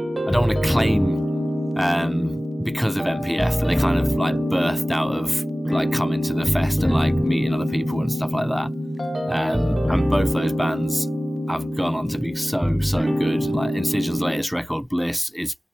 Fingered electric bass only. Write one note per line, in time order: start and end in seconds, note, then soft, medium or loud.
0.31 0.65 G1 medium
0.70 1.04 F1 loud
3.39 3.73 A#1 medium
3.77 4.11 C2 loud
6.47 6.81 G1 medium
6.85 7.19 F1 loud
9.54 9.88 A#1 medium
9.93 10.27 C2 loud
12.62 12.96 G1 medium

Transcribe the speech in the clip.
I don't want to claim um, because of MPF that they kind of like birthed out of like coming to the fest and like meeting other people and stuff like that. Um, and both those bands have gone on to be so so good. Like Incision's latest record, Bliss, is